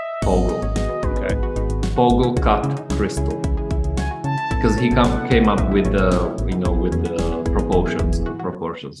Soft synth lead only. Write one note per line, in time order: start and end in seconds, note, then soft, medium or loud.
0.00 0.24 E5 loud
0.22 0.76 D#5 loud
0.76 1.04 D#5 loud
1.03 2.10 B4 medium
3.97 4.09 G#5 loud
4.24 5.01 A5 loud
5.04 5.59 F#5 loud
5.57 5.79 E5 medium
5.78 5.86 D#5 medium
5.84 6.38 C#5 medium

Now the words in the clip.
Vogel. Okay. Vogel cut crystal. Because he come, came up with the, you know, with the proportions, uh, proportions